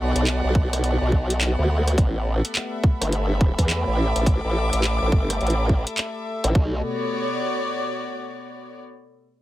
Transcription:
Already playing: B1 B3 F#4 A4 D5 F#5
0.15 B1, closed hi-hat
0.27 clap, closed hi-hat
0.44 B1
0.55 kick
0.73 cross-stick, closed hi-hat
0.84 closed hi-hat
1.01 B1
1.12 kick
1.30 closed hi-hat
1.41 clap, closed hi-hat
1.59 D2
1.88 cross-stick, closed hi-hat
1.98 A1 A3 G4 A4 B4 D5, kick, closed hi-hat
2.45 E5, closed hi-hat
2.55 clap, closed hi-hat
2.75 B5
2.84 kick
3.01 G1, cross-stick, closed hi-hat
3.12 closed hi-hat
3.41 kick
3.58 E2, kick, closed hi-hat
3.70 clap, closed hi-hat
3.77 D6
3.87 A1
4.16 A1, closed hi-hat
4.26 A4, kick, closed hi-hat
4.45 A1
4.73 A1, closed hi-hat
4.84 clap, closed hi-hat
5.02 A1
5.12 G1, kick
5.30 cross-stick, closed hi-hat
5.41 A1, closed hi-hat
5.47 closed hi-hat
5.50 closed hi-hat
5.69 kick
5.87 closed hi-hat
5.98 clap, closed hi-hat
6.44 A1, cross-stick, closed hi-hat
6.55 B1 B3, kick
6.65 F#4
6.74 C#5
6.81 D5

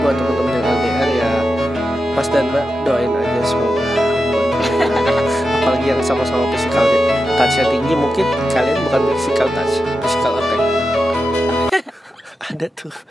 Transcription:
Already playing: E2 E4 G#4
0.10 C#3 F#3 A3 G#4 C#5
0.29 F#3 A3 G#4
0.46 C#3 F#3 A3 G#4 E5
0.63 C#3 F#3 A3 G#4 F#5
0.84 C#3 F#3 A3 G#4
1.02 F#3 A3 G#4 D5
1.20 C#3 F#3 A3 G#4 C#5
1.39 F#3 A3 G#4
1.57 C#3 F#3 A3 G#4 C#5
1.75 B2 G#3 E4 G#4
1.95 G#3 E4 G#4
2.12 B2 G#3 E4 G#4
2.31 B2 G#3 E4 G#4
2.49 B2 G#3 E4 G#4
2.67 G#3 E4 G#4
2.86 B2 G#3 E4 G#4
3.06 G#3 E4 G#4
3.22 B2 G#3 E4 G#4 A4
3.40 E2 B2 G#3 E4 G#4 B4
3.60 G#3 E4 G#4
3.77 B2 G#3 E4 G#4 D5
3.96 B2 G#3 E4 G#4 E5
4.14 B2 G#3 E4 G#4
4.31 G#3 E4 G#4 C#5
4.51 B2 G#3 E4 G#4 B4
4.70 G#3 E4 G#4
4.87 B2 G#3 E4 G#4 B4
5.04 B2 G#3 E4 G#4 C#5
5.24 G#3 E4 G#4 B4
5.43 B2 G#3 E4 G#4 A4
5.62 B2 G#3 E4 G#4
5.80 B2 G#3 E4 G#4
5.99 G#3 E4 F#4 G#4
6.17 B2 G#3 E4 G#4
6.37 G#3 E4 G#4
6.53 B2 G#3 E4 G#4 A4
6.70 C#3 F#3 A3 C#5
6.74 G#4
6.92 F#3 A3 G#4
7.08 C#3 F#3 A3 G#4 E5
7.26 C#3 F#3 A3 G#4 F#5
7.45 C#3 F#3 A3 G#4
7.63 F#3 A3 G#4 C#5
7.82 C#3 F#3 A3 G#4 B4
8.01 F#3 A3 G#4
8.18 C#3 F#3 A3 G#4 B4
8.32 D5
8.37 C#3 F#3 A3 G#4 C#5
8.57 F#3 A3 G#4 E5
8.75 C#3 F#3 A3 G#4 D5
8.92 C#3 F#3 A3 G#4 C#5
9.12 C#3 F#3 A3 G#4 B4
9.29 F#3 A3 G#4 C#5
9.46 C#3 F#3 A3 G#4 A4
9.67 F#3 A3 G#4
9.84 C#3 F#3 A3 G#4 A4
10.02 E2 B2 G#3 E4 G#4 B4 B5
10.22 G#3 E4 G#4
10.40 B2 G#3 E4 G#4 D5 D6
10.58 B2 G#3 E4 G#4 E5 E6
10.78 B2 G#3 E4 G#4
10.94 E4 G#4 C#5 C#6
10.98 G#3
11.13 B2 G#3 E4 G#4 B4 B5
11.32 G#3 E4 G#4 B4 B5
11.50 B2 G#3 E4 G#4 B4

